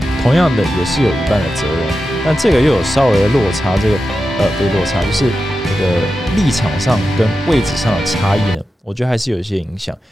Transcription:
0.01 C2 C3 G3 C4 E4, kick, open hi-hat
0.32 C3 G3 C4 E4
0.63 C2 C3 G3 C4 E4 G4 A5, snare, open hi-hat
0.95 C3 G3 C4 E4 G5
1.11 E5
1.26 C2 C3 G3 C4 E4 D5, kick, open hi-hat
1.43 C5
1.58 C3 G3 C4 E4 G4
1.89 C2 C3 G3 C4 E4 G4, snare, open hi-hat
2.20 C3 G3 C4 E4
2.51 C2 C3 G3 C4 E4, kick, open hi-hat
2.83 C3 G3 C4 E4
3.14 C2 C3 G3 C4 E4 G4, snare, open hi-hat
3.46 C3 G3 C4 E4
3.77 C2 C3 G3 C4 E4, kick, open hi-hat
4.08 C3 G3 C4 E4 D5
4.39 A1 C3 G3 C4 E4 G4, snare, open hi-hat
4.71 C3 G3 C4 E4
4.76 C5
5.02 G1 G2 D3 G3 B3 D4 A#4, kick, open hi-hat
5.19 G4
5.34 G2 D3 G3 B3 D4
5.51 G4
5.64 G1 G2 D3 G3 B3 D4 A4 B4, snare, open hi-hat
5.96 G2 D3 G3 B3 D4
6.27 G1 G2 D3 G3 B3 D4, kick, open hi-hat
6.58 G2 D3 G3 B3 D4
6.89 G1 G2 D3 G3 B3 D4, snare, open hi-hat
7.20 G2 D3 G3 B3 D4
7.51 G1 G2 D3 G3 B3 D4 A#4, kick, open hi-hat
7.68 D5
7.82 G2 D3 G3 B3 D4
7.99 A#4
8.14 G1 G2 D3 G3 B3 D4 A4, snare, open hi-hat
8.30 D5
8.45 G2 D3 G3 B3 D4

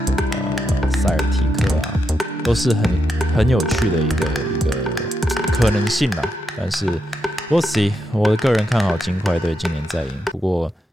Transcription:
Already playing: C3 G3 D4 E4
0.07 C2, closed hi-hat
0.18 kick, cross-stick, closed hi-hat
0.32 finger snap
0.58 finger snap
0.69 kick, closed hi-hat
0.83 C2, cross-stick
0.94 finger snap
1.08 kick, closed hi-hat
1.19 finger snap, cross-stick, closed hi-hat
1.59 kick, closed hi-hat
1.61 finger snap, kick
1.64 finger snap, kick
1.67 D#2 D#3, finger snap, closed hi-hat
1.82 A#3, finger snap
1.95 kick
2.09 D#2, closed hi-hat
2.20 finger snap, cross-stick, closed hi-hat
2.24 F4
2.45 finger snap, kick
2.59 G4, closed hi-hat
2.70 closed hi-hat
2.85 D#2, finger snap, kick, cross-stick
3.10 finger snap, closed hi-hat
3.21 cross-stick, closed hi-hat
3.35 kick
3.60 cross-stick, closed hi-hat
3.63 cross-stick
3.66 cross-stick
3.69 finger snap, cross-stick
3.71 D#2, finger snap, kick, cross-stick, closed hi-hat
3.75 finger snap, cross-stick
3.78 finger snap, cross-stick
3.82 cross-stick
4.11 D#2, finger snap, closed hi-hat
4.18 finger snap, kick, cross-stick, closed hi-hat
4.26 finger snap
4.36 finger snap
4.61 kick, closed hi-hat
4.72 finger snap, closed hi-hat
4.86 cross-stick
4.97 finger snap
5.11 closed hi-hat
5.23 kick, cross-stick, closed hi-hat
5.27 cross-stick
5.31 cross-stick
5.37 finger snap, cross-stick
5.39 cross-stick
5.44 kick, cross-stick, closed hi-hat
5.55 closed hi-hat
5.62 C2, finger snap, cross-stick, closed hi-hat
5.67 closed hi-hat
5.73 D3
5.79 A3
5.87 finger snap
6.05 E4
6.12 finger snap
6.23 cross-stick
6.49 finger snap
6.74 finger snap
6.88 cross-stick
7.13 finger snap
7.24 cross-stick
7.38 finger snap
7.64 cross-stick
7.75 finger snap
8.25 cross-stick
8.39 finger snap
8.42 finger snap
8.47 finger snap
8.55 finger snap
8.59 finger snap
8.72 finger snap
8.80 finger snap
8.90 cross-stick
9.01 finger snap
9.26 finger snap, cross-stick
9.65 finger snap, cross-stick
9.76 F3
9.90 finger snap
9.99 C4
10.09 G4
10.21 A4
10.27 finger snap, cross-stick

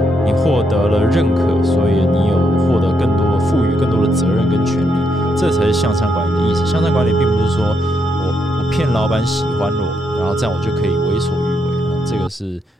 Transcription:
Already playing: F2 C3 F3 D#4 G#4 C5
1.03 A#4

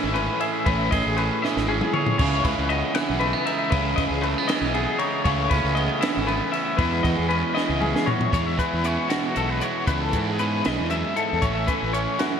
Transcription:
Already playing: A2 E3 A3 C#4 E4 G#4 E5
0.04 G#1
0.14 C#4 B4, ride
0.40 G#4 E5, ride
0.53 E5
0.65 A1 A2 E3 A3 C#4 B4, kick, ride
0.70 E4
0.91 A1 G#4 D#5, kick, ride
1.03 A1 G#4
1.17 C#4 B4, ride
1.42 E3 A3 C#4 E4 D#5, snare
1.46 A2 E3
1.57 G#1, snare
1.69 C#4 G#4
1.81 G#4, mid tom
1.93 G#4 C#5, mid tom
2.07 floor tom
2.18 C#2 C#3 G#3 C#5, kick, crash
2.23 C#4 E4
2.44 C#2 B4, kick, ride
2.59 C#2
2.69 B3 D#5, ride
2.95 C#3 E3 G#3 C#4 E4 F#5, snare, ride
3.10 B1
3.20 A3 B4, ride
3.33 B3
3.46 D#4 E5, ride
3.58 E5
3.70 C#2 C#3 G#3 C#4 E4 B4, kick, ride
3.96 C#2 D#5, kick, ride
4.08 C#2 G#4
4.22 A3 B4, ride
4.38 B3
4.47 C#3 E3 G#3 C#4 E4 D#5, snare, ride
4.62 B1
4.74 B3 G#4, ride
4.85 G#4
4.99 D#4 C#5, ride
5.24 C#2 C#3 A3 C#4 E4 C#5, kick, ride
5.50 C#2 C#4 B4, kick, ride
5.64 C#2
5.75 B3 D#5, ride
6.01 C#3 E3 A3 C#4 E4 E5, snare, ride
6.17 G#1
6.27 B3 B4, ride
6.52 C#4 E5, ride
6.65 E5
6.77 E2 E3 G#3 B3 E4 B4, kick, ride
7.03 E2 F#4 D#5, kick, ride
7.16 E2 G#4
7.29 C#4 B4, ride
7.53 E3 G#3 B3 E4 D#5, snare
7.69 C#2
7.80 C#4 G#4, mid tom
7.94 G#4, snare
8.06 F#4 C#5, floor tom
8.21 floor tom
8.31 E2 E3 G#3 B3 E4 C#5, kick, closed hi-hat
8.47 E5
8.57 E3 G#3 B3 E4 B4, kick, closed hi-hat
8.73 E2
8.84 E3 G#3 B3 C#4 E4 C#5, closed hi-hat
9.08 B2 E3 G#3 B3 E4 F#4, snare, closed hi-hat
9.35 B1 E3 G#3 B3 E4 F#4 A4, closed hi-hat
9.49 B4
9.61 E3 G#3 B3 E4 F#4 C#5, closed hi-hat
9.86 C#2 E2 E3 G#3 B3 E4 B4, kick, closed hi-hat
10.00 A4
10.12 G#2 E3 G#3 B3 E4, kick, closed hi-hat
10.27 G#4
10.39 E3 G#3 B3 C#4 E4 B4, closed hi-hat
10.65 B1 E2 E3 G#3 B3 E4 D#5, snare, closed hi-hat
10.81 E2
10.90 F#2 E3 G#3 B3 E4 E5, closed hi-hat
11.16 G#2 E3 G#3 B3 E4 A4, closed hi-hat
11.33 E2
11.42 A1 A2 E3 A3 C#4 E4 C#5, kick, closed hi-hat
11.55 E5
11.67 E3 A3 C#4 E4 B4, kick, closed hi-hat
11.83 A1
11.93 E3 A3 C#4 E4 C#5, closed hi-hat
12.18 F#2 E3 A3 C#4 E4 F#4, snare, closed hi-hat

